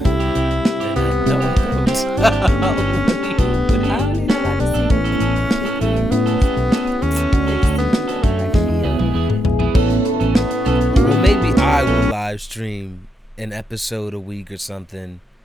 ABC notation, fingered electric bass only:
X:1
M:4/4
L:1/16
Q:1/4=99
K:Amix
V:1 name="Fingered electric bass" clef=bass
=C,,2 C,,2 z2 C,,2 =C,2 z C,, z2 ^G,,,2 | G,,,2 G,,,2 z2 B,,,2 G,,,2 G,,,2 z F,,, B,,, _B,,, | A,,,2 A,,,2 z2 A,,,2 A,,2 z B,,, z2 ^D,,2 | D,,2 D,,2 z2 F,,2 E,, E,, C,, B,,, E,, z _B,,,2 |
A,,,2 z A,,,2 z B,,,2 A,,2 z A,,, C,,2 _B,,,2 |]